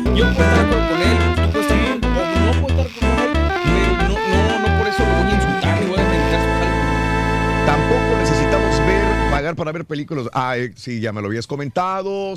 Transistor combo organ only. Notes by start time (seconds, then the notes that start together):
0.57 D4
0.73 E4
0.94 F4
1.38 E4
1.54 D4
1.86 C4
2.04 B3
2.19 E4
3.17 D4
3.34 E4
3.49 G4
3.56 F4
3.99 G4
4.16 A4
4.49 G4
5.98 A4